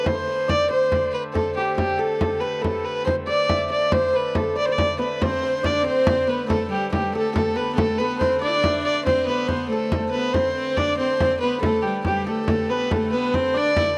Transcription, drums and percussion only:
0.06 frame drum medium
0.49 frame drum medium
0.71 frame drum soft
0.92 frame drum medium
1.35 frame drum medium
1.78 frame drum medium
1.99 frame drum soft
2.21 frame drum medium
2.64 frame drum medium
3.07 frame drum medium
3.28 frame drum soft
3.49 frame drum medium
3.92 frame drum medium
4.35 frame drum medium
4.78 frame drum medium
5.22 frame drum medium
5.64 frame drum medium
5.86 frame drum soft
6.07 frame drum loud
6.50 frame drum medium
6.93 frame drum medium
7.14 frame drum soft
7.36 frame drum medium
7.78 frame drum medium
8.21 frame drum medium
8.43 frame drum soft
8.64 frame drum medium
9.07 frame drum medium
9.28 frame drum soft
9.49 frame drum medium
9.92 frame drum medium
10.34 frame drum medium
10.77 frame drum medium
10.99 frame drum soft
11.20 frame drum medium
11.63 frame drum medium
12.05 frame drum medium
12.26 frame drum soft
12.48 frame drum medium
12.91 frame drum medium
13.34 frame drum medium
13.56 frame drum soft
13.76 frame drum medium

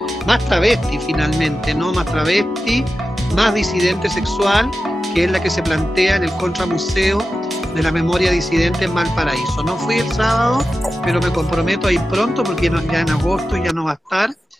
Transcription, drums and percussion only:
0.08 open hi-hat medium
0.08 shaker medium
0.21 cross-stick loud
0.21 low woodblock medium
0.21 shaker medium
0.40 open hi-hat soft
0.40 shaker soft
0.70 open hi-hat medium
0.70 low woodblock medium
0.70 shaker medium
0.83 kick loud
0.83 shaker medium
1.02 shaker soft
1.14 low woodblock medium
1.33 open hi-hat medium
1.33 shaker medium
1.45 cross-stick loud
1.45 shaker medium
1.64 open hi-hat soft
1.64 low woodblock medium
1.64 shaker soft
1.94 kick loud
1.94 open hi-hat medium
1.94 shaker medium
2.07 low woodblock medium
2.07 shaker medium
2.25 open hi-hat soft
2.25 shaker soft
2.56 open hi-hat medium
2.56 low woodblock medium
2.56 shaker medium
2.69 cross-stick loud
2.69 shaker medium
2.87 kick medium
2.87 open hi-hat soft
2.87 shaker soft
2.99 low woodblock medium
3.18 open hi-hat medium
3.18 shaker medium
3.30 kick loud
3.30 shaker medium
3.49 low woodblock medium
3.49 shaker soft
3.80 open hi-hat medium
3.80 shaker medium
3.92 cross-stick loud
3.92 low woodblock medium
3.92 shaker medium
4.11 open hi-hat soft
4.11 shaker soft
4.23 kick medium
4.42 open hi-hat medium
4.42 low woodblock medium
4.42 shaker medium
4.54 kick loud
4.54 shaker medium
4.73 open hi-hat soft
4.73 shaker soft
4.85 low woodblock medium
5.04 open hi-hat medium
5.04 shaker medium
5.16 cross-stick loud
5.16 shaker medium
5.35 open hi-hat soft
5.35 low woodblock medium
5.35 shaker soft
5.65 open hi-hat medium
5.65 shaker medium
5.78 kick loud
5.78 low woodblock medium
5.78 shaker medium
5.96 shaker soft
6.27 open hi-hat medium
6.27 low woodblock medium
6.27 shaker medium
6.40 cross-stick loud
6.40 shaker medium
6.58 open hi-hat soft
6.58 shaker soft
6.71 low woodblock medium
6.89 kick loud
6.89 open hi-hat medium
6.89 shaker medium
7.02 shaker medium
7.20 open hi-hat soft
7.20 low woodblock medium
7.20 shaker soft
7.51 open hi-hat medium
7.51 shaker medium
7.63 cross-stick medium
7.63 low woodblock medium
7.63 shaker medium
7.82 kick medium
7.82 open hi-hat soft
7.82 shaker soft
8.13 open hi-hat soft
8.13 low woodblock medium
8.13 shaker medium
8.25 kick loud
8.25 low woodblock medium
8.25 shaker medium
8.44 shaker soft
8.74 open hi-hat medium
8.74 darbuka ka medium
8.74 darbuka tek medium
8.74 low woodblock medium
8.74 shaker medium
8.87 cross-stick loud
8.87 shaker medium
9.05 open hi-hat soft
9.05 shaker soft
9.18 kick medium
9.18 low woodblock medium
9.35 open hi-hat medium
9.35 darbuka tek medium
9.35 shaker medium
9.49 kick loud
9.49 shaker medium
9.67 open hi-hat soft
9.67 darbuka ka medium
9.67 low woodblock medium
9.67 shaker soft
9.80 darbuka tek medium
9.98 open hi-hat medium
9.98 darbuka dum medium
9.98 shaker medium
10.11 cross-stick medium
10.11 low woodblock medium
10.11 shaker medium
10.29 open hi-hat soft
10.29 shaker soft
10.60 open hi-hat medium
10.60 darbuka tek soft
10.60 darbuka dum loud
10.60 low woodblock medium
10.60 shaker medium
10.73 kick loud
10.73 shaker medium
10.91 darbuka ka soft
10.91 shaker soft
11.03 low woodblock medium
11.22 open hi-hat medium
11.22 darbuka ka soft
11.22 darbuka tek medium
11.22 shaker medium
11.35 cross-stick loud
11.35 shaker medium
11.53 open hi-hat soft
11.53 low woodblock medium
11.53 shaker soft
11.84 kick loud
11.84 open hi-hat medium
11.84 darbuka tek medium
11.84 shaker medium
11.96 low woodblock medium
11.96 shaker medium
12.14 open hi-hat soft
12.14 darbuka tek soft
12.14 shaker soft
12.45 open hi-hat medium
12.45 low woodblock medium
12.45 shaker medium
12.58 cross-stick loud
12.58 shaker medium
12.75 kick medium
12.75 open hi-hat soft
12.75 darbuka dum medium
12.75 shaker soft
12.89 low woodblock medium
13.07 open hi-hat medium
13.07 darbuka dum medium
13.07 shaker medium
13.20 kick loud
13.20 shaker medium
13.39 low woodblock medium
13.39 shaker soft

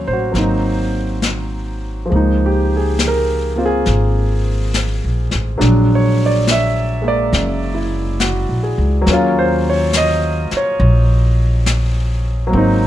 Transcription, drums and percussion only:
0.35 brush sweep soft
0.35 snare soft
1.22 snare soft
1.22 hi-hat pedal soft
2.12 brush sweep soft
2.99 snare soft
2.99 hi-hat pedal soft
3.86 brush sweep soft
3.86 snare soft
4.74 snare soft
4.74 hi-hat pedal medium
5.31 snare soft
5.61 brush sweep soft
5.61 snare soft
6.47 snare soft
6.47 hi-hat pedal medium
7.33 brush sweep soft
7.33 snare soft
8.20 snare soft
8.20 hi-hat pedal soft
9.07 brush sweep soft
9.07 snare soft
9.93 snare soft
9.93 hi-hat pedal medium
10.51 snare soft
10.80 brush sweep soft
11.66 snare soft
11.66 hi-hat pedal soft
12.54 brush sweep soft

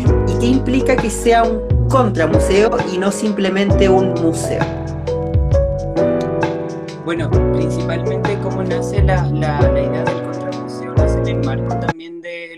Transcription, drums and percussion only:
0.06 kick loud
0.06 shaker medium
0.34 shaker soft
0.53 closed hi-hat medium
0.53 shaker soft
0.79 shaker soft
0.98 cross-stick loud
0.98 shaker medium
1.24 shaker soft
1.44 closed hi-hat medium
1.44 shaker soft
1.70 kick medium
1.90 shaker medium
2.16 shaker soft
2.33 kick medium
2.33 closed hi-hat medium
2.33 shaker soft
2.78 cross-stick medium
2.78 shaker medium
3.06 shaker soft
3.26 closed hi-hat medium
3.26 shaker medium
3.70 kick loud
3.70 shaker medium
3.98 shaker soft
4.16 closed hi-hat medium
4.16 shaker medium
4.42 shaker soft
4.61 cross-stick loud
4.61 shaker medium
4.87 shaker soft
5.07 closed hi-hat medium
5.07 shaker soft
5.34 kick medium
5.51 kick medium
5.51 shaker medium
5.79 shaker soft
5.97 closed hi-hat medium
5.97 shaker soft
6.42 cross-stick loud
6.42 shaker medium
6.70 shaker soft
6.89 closed hi-hat medium
6.89 shaker medium
7.33 kick loud
7.33 shaker medium
7.61 shaker soft
7.80 closed hi-hat medium
7.80 shaker medium
8.06 shaker soft
8.25 cross-stick loud
8.25 shaker medium
8.51 shaker soft
8.71 closed hi-hat medium
8.71 shaker soft
8.97 kick medium
9.17 shaker medium
9.43 shaker soft
9.61 kick medium
9.61 closed hi-hat medium
9.61 shaker soft
10.06 cross-stick loud
10.06 shaker medium
10.33 shaker soft
10.52 closed hi-hat medium
10.52 shaker medium
10.97 kick loud
10.97 shaker medium
11.24 shaker soft
11.43 closed hi-hat medium
11.43 shaker soft
11.70 shaker soft
11.88 cross-stick loud
11.88 shaker medium

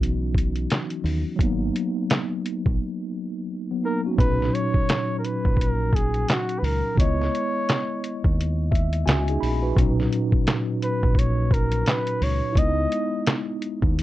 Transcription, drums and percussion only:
0.03 closed hi-hat medium
0.34 kick medium
0.34 closed hi-hat medium
0.56 closed hi-hat soft
0.70 snare loud
0.70 clap medium
0.70 closed hi-hat medium
0.90 closed hi-hat soft
1.06 open hi-hat soft
1.39 kick loud
1.39 closed hi-hat medium
1.76 closed hi-hat medium
2.10 snare loud
2.10 clap medium
2.10 closed hi-hat medium
2.46 closed hi-hat medium
2.66 kick medium
4.18 kick loud
4.18 closed hi-hat medium
4.42 snare soft
4.55 closed hi-hat medium
4.74 kick medium
4.89 snare loud
4.89 clap loud
4.89 closed hi-hat medium
5.25 closed hi-hat medium
5.45 kick medium
5.57 kick medium
5.61 closed hi-hat medium
5.93 kick medium
5.93 closed hi-hat medium
6.14 closed hi-hat medium
6.28 snare loud
6.28 clap medium
6.28 closed hi-hat medium
6.49 closed hi-hat soft
6.64 open hi-hat soft
6.98 kick loud
6.98 closed hi-hat medium
7.22 snare soft
7.35 closed hi-hat medium
7.69 snare loud
7.69 clap medium
7.69 closed hi-hat medium
8.04 closed hi-hat medium
8.24 kick medium
8.41 closed hi-hat medium
8.72 kick medium
8.72 closed hi-hat medium
8.93 closed hi-hat medium
9.08 snare loud
9.08 clap medium
9.08 closed hi-hat medium
9.28 closed hi-hat medium
9.43 open hi-hat soft
9.77 kick loud
9.77 closed hi-hat medium
10.00 snare soft
10.13 closed hi-hat medium
10.32 kick loud
10.47 snare loud
10.47 clap medium
10.47 closed hi-hat medium
10.82 closed hi-hat medium
11.03 kick loud
11.15 kick medium
11.15 closed hi-hat medium
11.51 kick loud
11.51 closed hi-hat medium
11.72 closed hi-hat medium
11.86 snare loud
11.86 clap medium
11.86 closed hi-hat medium
12.07 closed hi-hat soft
12.22 open hi-hat soft
12.55 kick loud
12.55 closed hi-hat medium
12.92 closed hi-hat medium
13.27 snare loud
13.27 clap medium
13.27 closed hi-hat medium
13.62 closed hi-hat medium
13.82 kick loud
13.99 closed hi-hat medium

